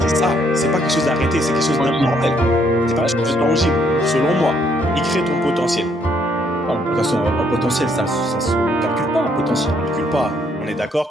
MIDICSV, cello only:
0, 0, Header, 1, 2, 480
1, 0, Start_track
1, 0, Tempo, 402685
1, 18, Time_signature, 3, 2, 24, 8
1, 12998, End_track
2, 0, Start_track
2, 0, Title_t, "Cello"
2, 0, Program_c, 0, 42
2, 20, Note_on_c, 0, 51, 82
2, 2404, Note_on_c, 0, 48, 78
2, 2422, Note_off_c, 0, 51, 0
2, 2867, Note_off_c, 0, 48, 0
2, 2874, Note_on_c, 0, 46, 83
2, 4284, Note_off_c, 0, 46, 0
2, 4314, Note_on_c, 0, 51, 81
2, 5715, Note_off_c, 0, 51, 0
2, 5763, Note_on_c, 0, 53, 77
2, 6953, Note_off_c, 0, 53, 0
2, 7215, Note_on_c, 0, 53, 54
2, 8176, Note_on_c, 0, 50, 53
2, 8194, Note_off_c, 0, 53, 0
2, 8664, Note_on_c, 0, 48, 56
2, 8681, Note_off_c, 0, 50, 0
2, 10088, Note_off_c, 0, 48, 0
2, 10095, Note_on_c, 0, 46, 66
2, 11049, Note_on_c, 0, 50, 58
2, 11067, Note_off_c, 0, 46, 0
2, 11525, Note_off_c, 0, 50, 0
2, 11532, Note_on_c, 0, 51, 60
2, 12715, Note_off_c, 0, 51, 0
2, 12998, End_track
0, 0, End_of_file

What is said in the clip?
C'est ça. C'est pas quelque chose d'arrêté. C'est quelque chose d'informel. C'est pas quelque chose de tangible. Selon moi, il crée ton potentiel. Ah, bah, attention, un potentiel, ça, ça se calcule pas, un potentiel. Calcule pas. On est d'accord,